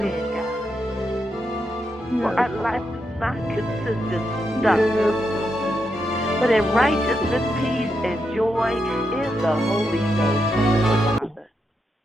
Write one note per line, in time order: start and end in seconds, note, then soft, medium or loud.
0.00 0.63 D2 medium
0.00 0.64 D3 medium
0.00 0.60 A3 medium
0.00 0.63 A3 medium
0.00 0.63 A4 medium
0.00 0.65 A4 medium
0.00 0.64 A4 medium
0.00 0.63 B4 medium
0.00 0.65 F5 medium
0.00 0.32 B5 medium
0.00 0.63 F6 medium
0.32 0.64 C6 medium
0.64 1.27 C2 medium
0.64 1.27 C3 medium
0.64 1.27 A3 medium
0.64 0.97 A4 medium
0.64 1.27 A4 medium
0.64 1.28 C5 medium
0.64 1.31 E5 medium
0.64 1.27 E6 medium
0.97 1.30 G4 medium
1.30 1.97 D2 medium
1.30 1.97 B3 medium
1.30 1.81 F4 medium
1.30 1.97 F4 medium
1.30 1.99 A4 medium
1.30 1.97 A4 medium
1.30 1.98 B4 medium
1.30 1.80 F5 medium
1.30 1.99 D6 medium
1.82 1.99 G5 medium
1.97 3.13 E1 medium
1.97 3.14 E2 medium
1.97 2.05 E2 soft
1.97 2.99 B3 medium
1.97 3.11 B3 medium
1.97 2.98 E4 medium
1.97 3.14 E4 medium
1.97 3.14 G#4 medium
1.97 2.59 B4 medium
1.97 3.12 B4 medium
1.97 2.65 G#5 medium
1.97 2.99 E6 medium
2.06 2.13 E2 soft
2.14 2.21 E2 soft
2.22 2.29 E2 soft
2.30 2.36 E2 soft
2.37 2.44 E2 soft
2.45 2.52 E2 soft
2.53 2.60 E2 soft
2.62 2.68 E2 medium
2.67 2.76 E2 medium
2.67 2.98 E5 medium
2.77 2.83 E2 medium
2.85 2.91 E2 medium
2.92 2.99 E2 medium
3.00 3.07 E2 medium
3.00 3.33 D5 medium
3.08 3.15 E2 medium
3.16 3.22 E2 medium
3.23 3.30 E2 medium
3.33 4.61 A1 medium
3.33 4.61 A2 medium
3.33 3.65 E3 medium
3.33 3.49 E3 medium
3.33 3.49 C4 medium
3.33 3.96 E4 medium
3.33 3.96 E5 medium
3.33 3.96 C6 medium
3.50 3.67 A3 medium
3.50 3.67 E4 medium
3.66 3.83 E3 medium
3.66 4.01 G3 medium
3.66 3.79 A3 medium
3.66 3.83 C4 medium
3.66 3.79 E4 medium
3.66 3.78 C5 medium
3.82 3.99 A3 medium
3.82 3.99 E4 medium
3.98 4.14 E3 medium
3.98 4.67 A3 medium
3.98 4.14 C4 medium
3.98 4.32 F4 medium
3.98 4.61 C5 medium
3.98 4.33 F5 medium
3.98 4.65 D6 medium
4.15 4.32 A3 medium
4.15 4.32 E4 medium
4.31 4.48 E3 medium
4.31 4.44 A3 medium
4.31 4.48 C4 medium
4.31 4.44 E4 medium
4.31 4.67 G4 medium
4.31 4.44 C5 medium
4.31 4.65 G5 loud
4.47 4.64 A3 medium
4.47 4.64 E4 medium
4.63 5.90 G1 medium
4.63 5.91 G2 medium
4.63 5.92 E3 medium
4.63 4.79 G3 medium
4.63 4.79 C#4 medium
4.63 5.77 A4 loud
4.63 4.98 E5 medium
4.63 5.91 A5 loud
4.63 5.27 C#6 medium
4.79 4.96 A3 medium
4.79 4.96 E4 medium
4.95 5.12 G3 medium
4.95 5.08 A3 medium
4.95 5.12 C#4 medium
4.95 5.09 E4 medium
4.95 5.08 C#5 medium
4.95 5.94 C#5 medium
5.11 5.28 A3 medium
5.11 5.28 E4 medium
5.28 5.43 G3 medium
5.28 5.43 C#4 medium
5.28 5.92 C#6 medium
5.43 5.61 A3 medium
5.43 5.60 E4 medium
5.60 5.77 G3 medium
5.60 5.72 A3 medium
5.60 5.77 C#4 medium
5.60 5.72 E4 medium
5.60 5.72 C#5 medium
5.76 5.92 A3 medium
5.76 5.93 E4 medium
5.93 6.54 F1 medium
5.93 6.54 F2 loud
5.93 6.28 F3 loud
5.93 7.20 A3 medium
5.93 7.20 D4 medium
5.93 6.59 F4 loud
5.93 6.57 D5 loud
5.93 6.57 F5 loud
5.93 6.57 D6 loud
6.26 6.37 A3 medium
6.26 7.23 A3 medium
6.26 6.37 D4 medium
6.26 6.37 D5 medium
6.57 7.23 D2 medium
6.57 7.24 D2 medium
6.57 6.90 G4 loud
6.57 7.23 D5 medium
6.57 6.91 G5 loud
6.57 7.22 D6 medium
6.90 7.02 A3 medium
6.90 7.03 D4 medium
6.90 7.24 A4 loud
6.90 7.02 D5 medium
6.90 7.24 A5 loud
7.22 7.88 E1 medium
7.22 7.88 E2 medium
7.22 7.85 E2 loud
7.22 7.88 A3 medium
7.22 7.91 A3 medium
7.22 7.89 C4 medium
7.22 8.22 E4 medium
7.22 8.21 E5 medium
7.22 7.86 E5 loud
7.22 7.89 C6 medium
7.56 7.68 A3 medium
7.56 7.68 E4 medium
7.56 7.68 C5 medium
7.86 8.34 E1 medium
7.86 8.34 E2 medium
7.86 8.34 G#3 medium
7.86 8.34 B3 medium
7.86 7.95 F5 medium
7.86 8.22 B5 medium
7.90 8.23 G#3 medium
7.95 8.04 E5 medium
8.05 8.14 D5 medium
8.14 8.23 E5 medium
8.22 8.34 G#3 medium
8.22 8.34 E4 medium
8.22 8.34 B4 medium
8.55 9.14 B1 medium
8.55 9.14 B2 medium
8.55 11.12 E3 medium
8.55 9.23 G#4 loud
8.55 9.18 G#5 loud
8.55 9.18 D6 medium
8.88 9.19 E3 medium
8.88 9.00 E3 medium
8.88 9.21 D4 medium
8.88 9.00 D4 medium
8.88 9.00 B4 medium
9.20 9.79 A1 medium
9.20 9.79 A2 medium
9.20 9.52 E3 medium
9.20 9.52 C#4 medium
9.20 9.41 A4 loud
9.20 9.82 C#5 medium
9.20 9.29 A5 loud
9.20 9.86 C#6 medium
9.39 9.55 B4 loud
9.39 9.45 B5 loud
9.53 9.85 E3 medium
9.53 9.66 E3 medium
9.53 9.85 C#4 medium
9.53 9.66 C#4 medium
9.53 9.65 A4 medium
9.53 9.86 C#5 loud
9.53 9.85 C#6 loud
9.86 10.44 G#1 loud
9.86 10.44 G#2 loud
9.86 10.50 E4 loud
9.86 10.19 B4 loud
9.86 10.51 E5 loud
9.86 11.13 D6 loud
10.19 10.50 E3 medium
10.19 10.30 E3 medium
10.19 10.50 D4 medium
10.19 10.30 D4 loud
10.19 10.30 B4 medium
10.19 10.51 D5 loud
10.51 11.08 A1 loud
10.51 11.08 A2 loud
10.51 10.82 E3 medium
10.51 10.82 C#4 medium
10.51 10.83 F#4 loud
10.51 11.15 C#5 loud
10.51 10.83 F#5 loud
10.83 10.94 E3 loud
10.83 11.15 E3 loud
10.83 10.94 C#4 loud
10.83 11.15 C#4 medium
10.83 11.16 G#4 loud
10.83 10.94 A4 loud
10.83 11.16 G#5 loud
11.15 11.18 C#4 loud